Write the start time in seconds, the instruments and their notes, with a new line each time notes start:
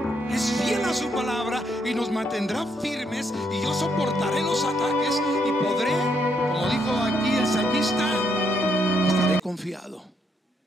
0.04 grand piano D2, cello B3
0.30 grand piano A2
0.58 grand piano D4
0.85 grand piano F#4
1.13 cello A3, violin F#4, grand piano A4
1.40 grand piano F#4
1.69 grand piano A4
1.95 grand piano F#4
2.23 grand piano D4, violin F#4
2.51 grand piano A2
2.77 grand piano D4
3.06 grand piano A2
3.34 grand piano G2, cello G3, violin B4
3.63 grand piano D3
3.93 grand piano D4
4.24 grand piano G4
4.53 cello D4, grand piano B4
4.81 grand piano G4
5.07 grand piano B4
5.35 grand piano G4
5.62 cello B3, grand piano D4
5.88 grand piano D3
6.13 grand piano D4
6.38 grand piano D3
6.63 grand piano B1, cello A3, violin D#5
6.88 grand piano F#2
7.13 grand piano D#4
7.39 grand piano F#4
7.63 grand piano B4
7.88 grand piano F#4
8.12 cello G3, grand piano B4
8.37 grand piano F#4
8.62 cello F#3, grand piano D#4
8.86 grand piano F#2
9.10 grand piano D#4
9.34 grand piano F#2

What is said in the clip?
es fiel a su palabra y nos mantendrá firmes y yo soportaré los ataques y podré, como dijo aquí el salmista, estaré confiado.